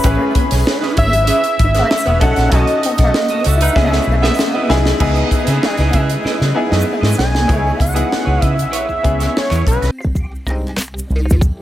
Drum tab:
CC |----------------|----------------|x---------------|----------------|
HH |x-xx--xxxxxx-xxx|xxxx-xxx--------|-xxx-xxx--------|x-xx--xxx-xx-xxx|
SD |---ooo-----oo--o|---oo---oo-oo-oo|---ooo--oo-o-ooo|----o------oo--o|
BD |o-o---o---o---o-|o--o----o-------|o-o---o---------|o-o---o---o---o-|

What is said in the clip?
se tornar um estilo de vida, que pode se adaptar conforme as necessidades da pessoa mudam. O que importa é ela manter constância e moderação.